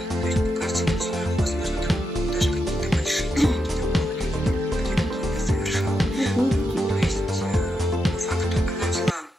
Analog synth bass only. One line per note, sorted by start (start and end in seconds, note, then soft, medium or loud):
0.10 0.22 F2 loud
0.23 0.34 F2 medium
0.36 0.47 F1 medium
0.61 0.73 F2 medium
0.74 0.86 F2 medium
0.87 0.98 F1 medium
1.13 1.24 F2 medium
1.26 1.37 F2 medium
1.39 1.61 D2 loud
1.64 1.75 D1 medium
1.77 1.88 D1 medium
1.90 2.01 D2 medium
2.15 2.27 D1 loud
2.28 2.40 D1 medium
2.41 2.64 D2 medium
2.67 2.78 D1 medium
2.80 2.91 D1 medium
2.92 3.04 D2 loud
3.18 3.29 D1 medium
3.31 3.42 D1 loud
3.44 3.66 D#2 loud
3.69 3.81 D#1 loud
3.82 3.93 D#1 loud
3.95 4.06 D#2 medium
4.21 4.32 D#1 loud
4.33 4.45 D#1 medium
4.46 4.57 D#2 medium
4.72 4.83 D#1 medium
4.85 4.96 D#1 medium
4.97 5.09 D#2 medium
5.23 5.34 D#1 medium
5.36 5.47 D#1 medium
5.49 5.71 G1 loud
5.74 5.86 G2 loud
5.87 5.98 G2 medium
6.00 6.11 G1 medium
6.26 6.37 G2 loud
6.39 6.50 G2 medium
6.51 6.74 G1 medium
6.77 6.88 G2 loud
6.90 7.01 G2 medium
7.03 7.25 G1 medium
7.28 7.40 G2 medium
7.41 7.52 G2 loud
7.54 7.76 F1 loud
7.80 7.91 F2 loud
7.92 8.04 F2 medium
8.05 8.16 F1 medium
8.31 8.42 F2 loud
8.44 8.55 F2 medium
8.56 8.68 F1 medium
8.82 8.93 F2 medium
8.95 9.06 F2 loud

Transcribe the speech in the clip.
то есть по карте подсолнух, возможно, там даже какие-то большие деньги давала, либо покупки какие-то совершала. Покупки. Ну, то есть э, по факту она взяла